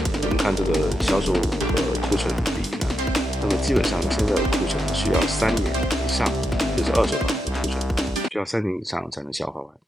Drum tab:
RD |x-x-x-x-x-x-x-x-|x-x-x-x-x-x-x-x-|x-x-x-x-x-x-x-x-|x-x-x-x-x-x-x-x-|
HH |xxx-x-xxxxx-x-o-|xxx-x-xxxxx-xxo-|xxx-x-xxxxx-x-o-|xxx-x-xxxxx-x-o-|
SD |-o--o---o--oo--o|-o--o--o----o--o|-o--o---o--oo--o|-o--o--o----o--o|
BD |o--o------oo----|o--o-------o-o--|o--o------oo----|o--o-------o----|

RD |x-x-x-x-x-x-x-x-|x-x-x-x-x-x-x-x-|
HH |xxx-x-xxxxx-x-o-|xxx-x-xxxxx-xxo-|
SD |-o--o---o--oo--o|-o--o--o----o--o|
BD |o--o------oo----|o--o-------o-o--|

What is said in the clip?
我们看这个销售和库存比呢，那么基本上呢，现在的库存呢需要三年以上，就是二手房的库存需要三年以上才能消化完。